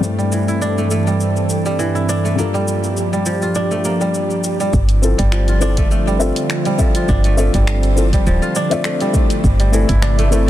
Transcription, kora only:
0.00 0.78 A3 medium
0.00 0.61 D4 medium
0.00 0.38 F4 medium
0.18 1.06 G3 medium
0.32 1.78 E3 medium
0.48 1.95 E4 medium
0.62 2.09 D4 medium
0.78 0.91 A3 medium
0.91 2.24 A3 medium
1.07 1.64 G3 medium
1.66 2.43 G3 medium
1.79 2.43 E3 medium
1.95 3.32 E4 medium
2.09 3.55 D4 medium
2.25 2.44 A3 medium
2.38 3.77 A#3 medium
2.54 3.12 G3 medium
3.13 4.00 G3 medium
3.26 4.78 F3 medium
3.43 4.94 F4 medium
3.56 5.24 D4 medium
3.71 3.91 A3 medium
3.85 5.78 A#3 medium
4.01 4.59 G3 medium
4.60 4.78 G3 medium
5.18 6.06 G3 medium
5.32 6.78 F3 medium
5.48 6.95 F4 medium
5.62 7.08 D4 loud
5.78 5.91 A3 medium
5.91 7.25 A3 medium
6.07 6.65 G3 medium
6.66 7.53 G3 medium
6.79 8.25 F3 medium
6.95 8.42 F4 medium
7.09 8.56 D4 loud
7.25 7.38 A3 medium
7.38 8.72 A3 medium
7.55 8.12 G3 medium
8.14 9.00 G3 medium
8.27 9.49 F3 medium
8.42 9.79 F4 medium
8.56 10.02 D4 loud
8.72 8.85 A3 medium
8.85 10.18 A3 medium
9.01 9.49 G3 medium
9.60 10.47 G3 medium
9.73 10.49 E3 medium
9.89 10.49 E4 medium
10.02 10.49 D4 loud
10.18 10.31 A3 medium
10.32 10.49 A3 medium

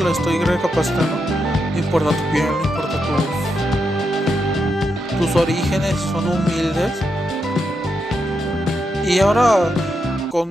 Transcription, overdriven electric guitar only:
0.00 1.00 G2 medium
0.00 0.32 D3 loud
0.05 0.18 G3 medium
0.05 0.18 B3 medium
0.05 0.19 D4 medium
0.05 0.19 G4 medium
0.18 muted overdriven electric guitar stroke soft
0.59 0.72 G3 medium
0.59 0.73 B3 medium
0.59 0.74 D4 medium
0.59 0.74 G4 medium
0.73 0.88 G3 medium
0.73 0.88 B3 medium
0.73 0.87 D4 medium
0.73 0.86 G4 medium
0.86 1.00 G3 medium
0.86 1.01 B3 medium
0.86 1.01 D4 medium
0.86 1.01 G4 medium
1.00 1.54 G2 medium
1.00 1.41 D3 medium
1.00 1.16 G3 medium
1.00 1.15 B3 medium
1.00 1.15 D4 loud
1.00 1.14 G4 medium
1.14 1.27 G3 medium
1.14 1.28 B3 medium
1.14 1.29 D4 medium
1.14 1.29 G4 medium
1.28 1.43 G3 medium
1.28 1.43 B3 medium
1.28 1.42 D4 medium
1.28 1.41 G4 medium
1.42 1.54 G3 medium
1.42 1.55 B3 medium
1.42 1.55 D4 medium
1.42 1.56 G4 medium
1.54 2.09 G2 loud
1.54 2.08 D3 medium
1.54 1.82 G3 medium
1.54 1.82 B3 loud
1.54 1.83 D4 loud
1.54 1.83 G4 loud
1.82 2.10 G3 medium
1.82 2.10 B3 medium
1.82 2.10 D4 medium
1.82 2.11 G4 medium
2.09 3.19 G2 medium
2.09 2.51 D3 medium
2.09 2.25 G3 medium
2.09 2.25 B3 loud
2.09 2.24 D4 loud
2.09 2.23 G4 loud
2.23 2.38 G3 medium
2.23 2.38 B3 medium
2.23 2.38 D4 medium
2.23 2.39 G4 medium
2.39 muted overdriven electric guitar stroke medium
2.78 2.92 G3 medium
2.78 2.92 B3 medium
2.78 2.93 D4 medium
2.78 2.94 G4 medium
2.92 3.08 G3 medium
2.92 3.07 B3 medium
2.92 3.06 D4 medium
2.92 3.06 G4 medium
3.06 3.19 G3 medium
3.06 3.19 B3 medium
3.06 3.20 D4 medium
3.06 3.20 G4 medium
3.19 3.73 G2 medium
3.19 3.60 D3 medium
3.19 3.34 G3 medium
3.19 3.33 B3 medium
3.19 3.33 D4 medium
3.19 3.32 G4 medium
3.33 3.46 G3 medium
3.33 3.46 B3 medium
3.33 3.47 D4 medium
3.33 3.48 G4 medium
3.46 3.61 G3 medium
3.46 3.60 B3 medium
3.46 3.60 D4 medium
3.46 3.58 G4 medium
3.60 3.73 G3 medium
3.60 3.74 B3 medium
3.60 3.74 D4 medium
3.60 3.74 G4 medium
3.73 4.28 G2 medium
3.73 4.28 D3 medium
3.73 4.00 G3 loud
3.73 4.01 B3 loud
3.73 4.02 D4 loud
3.73 4.02 G4 loud
4.01 4.29 G3 medium
4.01 4.29 B3 medium
4.01 4.29 D4 medium
4.01 4.30 G4 medium
4.29 4.70 G2 medium
4.29 4.70 D3 medium
4.29 4.43 G3 medium
4.29 4.43 B3 loud
4.29 4.42 D4 loud
4.29 4.41 G4 loud
4.42 4.55 G3 medium
4.42 4.55 B3 medium
4.42 4.56 D4 medium
4.42 4.56 G4 medium
4.56 muted overdriven electric guitar stroke soft
4.97 5.10 G3 medium
4.97 5.11 B3 medium
4.97 5.11 D4 medium
4.97 5.12 G4 medium
5.11 5.25 G3 medium
5.11 5.25 B3 medium
5.11 5.24 D4 medium
5.11 5.23 G4 medium
5.24 5.37 G3 medium
5.24 5.37 B3 medium
5.24 5.38 D4 medium
5.24 5.38 G4 medium
5.37 5.78 G2 medium
5.37 5.79 D3 medium
5.37 5.52 G3 medium
5.37 5.52 B3 medium
5.37 5.51 D4 loud
5.37 5.50 G4 medium
5.51 5.65 G3 medium
5.51 5.65 B3 medium
5.51 5.66 D4 medium
5.51 5.66 G4 medium
5.66 5.80 G3 medium
5.66 5.79 B3 medium
5.66 5.79 D4 medium
5.66 5.78 G4 medium
5.79 5.92 G3 medium
5.79 5.92 B3 medium
5.79 5.91 D4 medium
5.79 5.91 G4 medium
5.93 7.30 G2 medium
6.48 7.01 D4 medium
6.75 7.84 G4 medium
7.03 7.55 D4 medium
7.30 8.70 C4 medium
7.56 8.65 D4 medium
7.84 8.94 G4 medium
8.12 9.49 G2 medium
8.67 9.21 D4 medium
8.94 10.31 G4 medium
9.23 9.76 D4 medium
9.50 10.31 C4 medium
9.77 10.05 D4 medium
10.04 10.30 C3 medium

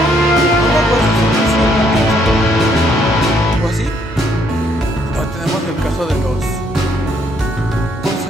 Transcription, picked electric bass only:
0.00 0.43 D2 loud
0.52 0.94 G#1 medium
1.00 1.28 A1 loud
1.46 1.89 C#2 medium
1.94 2.08 A1 medium
2.27 2.69 A2 loud
2.73 2.88 E2 medium
2.89 3.18 B1 medium
3.21 3.50 A1 medium
3.53 3.82 A1 medium
4.16 4.45 A1 medium
4.49 4.78 E2 medium
4.96 5.26 C#2 medium
5.78 5.92 G1 medium
6.10 6.39 F#1 medium
6.75 7.03 F#1 medium
7.08 7.36 C#2 medium
7.57 7.85 A1 medium

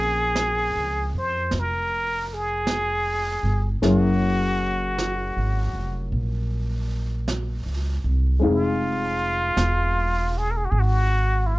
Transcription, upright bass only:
0.00 0.71 A#1 medium
0.76 1.11 C#2 soft
1.14 1.50 F2 soft
1.53 3.40 F1 medium
3.43 3.80 G1 soft
3.83 5.32 F#1 medium
5.37 5.72 G#1 soft
5.73 6.09 F1 soft
6.12 7.61 A#1 medium
7.66 8.01 C#2 soft
8.04 8.40 C2 medium
8.42 9.53 F1 medium
9.57 10.67 E1 medium
10.72 11.59 G#1 medium

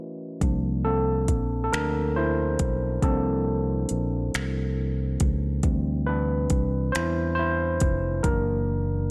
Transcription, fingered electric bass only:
0.42 1.29 C2 medium
1.29 1.68 A#1 medium
1.73 2.56 D2 medium
2.60 2.99 B1 medium
3.03 3.86 C2 medium
3.91 4.30 A#1 medium
4.35 5.17 C2 medium
5.21 5.60 C#2 medium
5.64 6.47 D2 loud
6.51 6.90 C2 medium
6.95 7.78 E2 medium
7.82 8.21 F1 medium
8.25 9.07 F#1 medium

